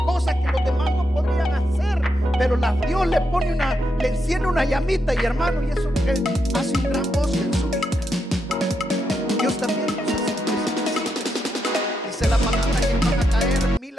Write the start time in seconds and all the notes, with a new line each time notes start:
Already playing: C#2 G#3 B3 C#4 F#4 B4
0.00 A#5
0.28 F#5
0.47 clap
0.57 F#5
0.65 G#3 B3 C#4 F#4 B4
0.86 F#5
1.24 G#3 B3 C#4 F#4
1.28 B4
1.45 F#5
2.04 clap
2.22 G#3 B3 C#4 F#4
2.26 B4
2.34 F#5
2.63 F#5
2.80 E1 G#3 B3 D#4 E4 D#5
2.84 B4
3.12 F#5
3.41 D#5
3.61 clap
3.71 D#5
3.78 G#3 B3 D#4 E4
3.82 B4
4.00 D#5
4.37 G#3 B3 D#4 E4
4.41 B4
4.59 D#5
5.18 clap
5.35 G#3 B3 D#4 E4
5.39 B4
5.47 B4
5.77 G#4
5.94 F#3 A#3 C#4 E4 A#4 C#5, kick, snare, closed hi-hat, riser
6.16 closed hi-hat
6.26 E5, snare, closed hi-hat, high woodblock
6.35 kick, closed hi-hat
6.45 closed hi-hat
6.50 closed hi-hat
6.55 C#5, snare, closed hi-hat
6.75 kick, snare, closed hi-hat, high woodblock
6.85 C#5
6.92 F#3 A#3 C#4 E4 C#5, closed hi-hat
6.96 A#4
7.04 closed hi-hat
7.14 C#5, kick, closed hi-hat
7.24 closed hi-hat
7.33 F#3 A#3 C#4 E4 C#5, snare, closed hi-hat
7.51 F#3 A#3 C#4 E4 C#5, kick, snare, closed hi-hat
7.55 A#4
7.73 C#5, closed hi-hat
7.83 closed hi-hat, high woodblock
7.92 kick, closed hi-hat
8.02 closed hi-hat
8.07 closed hi-hat
8.12 snare, closed hi-hat
8.31 kick, snare, closed hi-hat
8.49 F#3 A#3 C#4 E4, closed hi-hat, high woodblock
8.53 A#4
8.61 C#5, snare, closed hi-hat
8.71 kick, closed hi-hat
8.81 closed hi-hat, high woodblock
8.90 F#3 A#3 C#4 E4 A#4 C#5, snare, closed hi-hat
9.08 G#3 B3 D#4 F#4 A#4 D#5, kick, snare, closed hi-hat
9.12 A#4
9.29 snare, closed hi-hat
9.39 F#5, closed hi-hat, high woodblock
9.49 kick, snare, closed hi-hat
9.59 closed hi-hat
9.64 closed hi-hat
9.69 D#5, snare, closed hi-hat
9.88 kick, snare, closed hi-hat, high woodblock
9.98 D#5
10.06 G#3 B3 D#4 F#4 B4 A#5, snare, closed hi-hat
10.18 closed hi-hat
10.28 D#5, kick, snare, closed hi-hat
10.37 closed hi-hat
10.47 G#3 B3 D#4 F#4 B4, snare, closed hi-hat
10.65 G#3 B3 D#4 F#4 B4, kick, snare, closed hi-hat
10.69 A#4
10.77 snare
10.86 D#5, snare, closed hi-hat
10.96 snare, closed hi-hat, high woodblock
11.06 kick, snare, closed hi-hat
11.16 snare, closed hi-hat
11.21 closed hi-hat
11.26 snare, closed hi-hat
11.35 snare
11.45 kick, snare, closed hi-hat
11.55 snare
11.64 G#3 B3 D#4 F#4 G#4 B4, snare, closed hi-hat, high woodblock
11.75 G#3 B3 D#4 F#4 G#4 D#5, snare, closed hi-hat
12.04 high tom
12.14 mid tom
12.24 F#1 F#3 A#3 C#4 E4 A#4 C#5, kick, closed hi-hat, crash, downlifter
12.43 closed hi-hat
12.53 E5, closed hi-hat, high woodblock
12.63 closed hi-hat
12.73 snare, closed hi-hat
12.78 closed hi-hat
12.82 C#5, open hi-hat
13.02 snare, closed hi-hat, high woodblock
13.12 C#5
13.22 F#1 F#3 A#3 C#4 E4 C#5, kick, closed hi-hat
13.31 closed hi-hat
13.41 C#5, closed hi-hat
13.51 closed hi-hat
13.56 closed hi-hat
13.61 F#1 F#3 A#3 C#4 E4 C#5, closed hi-hat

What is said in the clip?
cosas que los demás no podrían hacer. Pero la, Dios le pone una, le enciende una llamita y hermano, y eso hace un gran bosque en su vida. Dios también nos hace hombres invisibles. Dice la palabra que van a caer mil